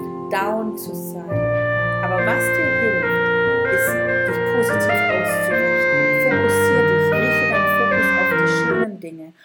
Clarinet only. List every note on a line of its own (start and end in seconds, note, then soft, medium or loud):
0.00 0.83 F4 soft
1.28 2.20 D5 medium
2.18 3.04 C5 medium
3.03 3.67 A#4 medium
3.65 3.89 C5 medium
3.88 4.07 D5 medium
4.07 4.30 C5 medium
4.28 4.71 A#4 medium
4.69 4.91 D5 medium
4.89 5.11 F5 medium
5.10 5.30 D#5 medium
5.29 5.52 D5 medium
5.51 6.33 C5 medium
6.32 7.14 A#4 medium
7.13 7.52 D#5 medium
7.53 7.93 D5 medium
7.92 8.33 C5 medium
8.32 8.73 A#4 medium
8.71 8.85 F#4 medium